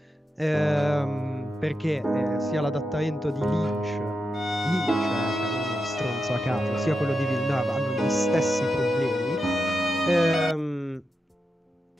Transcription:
0.54 2.00 G#2 soft
2.04 3.39 G#3 soft
2.04 3.39 B3 soft
2.04 3.39 D#4 soft
3.41 4.85 G#2 soft
4.38 4.90 F#5 soft
4.88 6.47 G#3 soft
4.88 6.47 C#4 soft
4.88 6.48 E4 soft
4.88 5.99 E5 soft
5.97 6.52 D#5 soft
6.51 7.94 G#2 soft
6.51 7.99 C#5 medium
7.97 9.38 G#3 soft
7.97 9.38 B3 soft
7.97 9.39 D#4 soft
7.97 9.39 B4 medium
9.40 10.51 F#2 soft
9.40 10.35 D#5 medium
10.34 10.51 F#5 medium

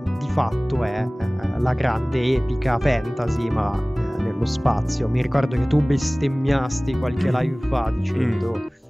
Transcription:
0.00 0.12 A#3 medium
0.00 0.29 D4 medium
0.00 0.74 E4 medium
0.00 0.51 F#4 medium
0.06 0.14 F#2 medium
0.06 3.17 B3 medium
0.29 0.46 F#2 medium
0.29 1.20 D4 medium
0.52 0.69 B1 medium
0.52 1.66 F#4 medium
0.75 0.83 D2 medium
0.75 1.89 E4 medium
0.98 1.07 B2 medium
1.21 1.38 F#2 medium
1.21 1.43 D4 medium
1.43 1.52 F#2 medium
1.43 2.11 D4 medium
1.55 2.16 D2 medium
1.66 2.35 F#4 medium
1.89 3.27 E4 medium
2.12 3.50 D4 medium
2.35 2.70 G#1 medium
2.35 2.87 F#4 medium
2.81 2.99 G1 medium
2.81 3.10 G4 medium
3.04 3.73 F#4 medium
3.27 3.36 D2 medium
3.27 3.96 E4 medium
3.50 3.68 D2 medium
3.50 4.19 D4 medium
3.73 3.91 G1 medium
3.73 6.17 F#4 medium
3.96 4.05 A#1 medium
3.96 6.07 E4 medium
4.19 4.28 G2 medium
4.19 4.65 D4 medium
4.42 4.59 D2 medium
4.42 5.56 C4 medium
4.65 4.74 D2 medium
4.65 4.88 D4 medium
4.76 5.37 A#1 medium
4.88 6.07 D4 medium
5.34 5.79 A#3 medium
5.56 5.91 C2 medium
5.56 6.54 C4 medium
5.79 8.68 A#3 medium
6.01 6.20 D#2 medium
6.01 6.70 D#4 medium
6.48 6.57 A#1 medium
6.48 8.68 C#4 medium
6.71 6.88 A#1 medium
6.71 7.63 D#4 medium
6.93 7.11 D#2 medium
6.93 7.22 F#4 medium
7.16 7.25 F#2 medium
7.16 8.15 F4 medium
7.40 7.49 D#3 medium
7.63 7.80 A#1 medium
7.63 7.85 D#4 medium
7.86 7.94 A#1 medium
7.86 8.54 D#4 medium
7.97 8.58 F#2 medium
8.09 8.38 F#4 medium
8.32 8.68 F4 medium
8.55 8.68 D#4 medium

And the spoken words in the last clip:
di fatto è eh, la grande epica fantasy, ma eh, nello spazio. Mi ricordo che tu bestemmiasti qualche Mm. live fa dicendo